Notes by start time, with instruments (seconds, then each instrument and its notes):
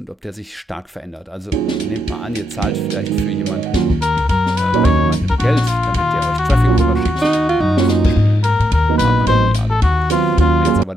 1.52 grand piano D#2 D#3 F#3 C#4 F4 G#4, kick, ride
1.68 snare
1.80 hi-hat pedal, ride
1.96 ride
2.08 kick, ride
2.35 hi-hat pedal, ride
2.51 ride
2.59 grand piano G#2 D#3, kick, ride
2.64 grand piano F#3 B3
2.70 grand piano A#4
2.90 hi-hat pedal, ride
3.06 grand piano D#3, ride
3.11 grand piano G#3 G#4
3.18 kick, ride
3.37 grand piano B4
3.46 grand piano C#5, hi-hat pedal, ride
3.57 grand piano D#5
3.63 grand piano F#5, ride
3.74 upright bass D#2, grand piano F#3 A#3 C#4 F4, kick, snare, ride
3.90 kick
4.02 muted trumpet A#4, hi-hat pedal, ride
4.17 upright bass C#2, ride
4.29 upright bass F#2, muted trumpet A#4, kick, ride
4.46 snare
4.57 muted trumpet B4, hi-hat pedal, ride
4.72 upright bass A#2, grand piano F#3 A#3 C#4 D#4, ride
4.85 upright bass D#2, muted trumpet C#5, kick, ride
5.12 hi-hat pedal, ride
5.21 upright bass F#2
5.28 upright bass C#2, muted trumpet A#4, ride
5.39 upright bass A#1, muted trumpet F#4, kick, ride
5.56 snare
5.67 muted trumpet F4, hi-hat pedal, ride
5.83 ride
5.94 upright bass D#2, muted trumpet F4, kick, ride
6.22 hi-hat pedal, ride
6.38 muted trumpet F#4, ride
6.50 upright bass A#1, muted trumpet F#4, kick, ride
6.67 grand piano F#3 A#3 C#4 F4
6.77 upright bass D2, muted trumpet F4, hi-hat pedal, ride
6.95 muted trumpet F#4
7.05 upright bass D#2, kick, ride
7.15 snare
7.22 alto saxophone D#4, snare
7.33 hi-hat pedal, ride
7.49 alto saxophone F4, ride
7.60 upright bass F#2, alto saxophone D#4
7.77 grand piano F#3 A#3 C#4 F4, alto saxophone C#4, snare
7.88 alto saxophone D#4, snare, hi-hat pedal
8.04 upright bass G2, kick, crash
8.16 upright bass G#2, kick
8.44 muted trumpet A#4, hi-hat pedal, ride
8.59 upright bass A2, ride
8.72 upright bass D#2, muted trumpet A#4, kick, ride
8.89 grand piano F#3 A#3 B3 D#4
8.98 upright bass A#1, muted trumpet B4, hi-hat pedal, ride
9.26 upright bass A1, grand piano F#3 B3 C4 D#4, muted trumpet C5, kick, ride
9.54 hi-hat pedal, ride
9.70 muted trumpet A4
9.82 upright bass D#2, muted trumpet F#4, kick, ride
10.10 grand piano F#3 B3 C4 F4, muted trumpet F4, hi-hat pedal, ride
10.37 upright bass D#2, grand piano F#3 A#3 C#4 F4, muted trumpet F4, kick, ride
10.65 grand piano F#3 A#3 C#4 G#4, hi-hat pedal, ride
10.75 upright bass F#2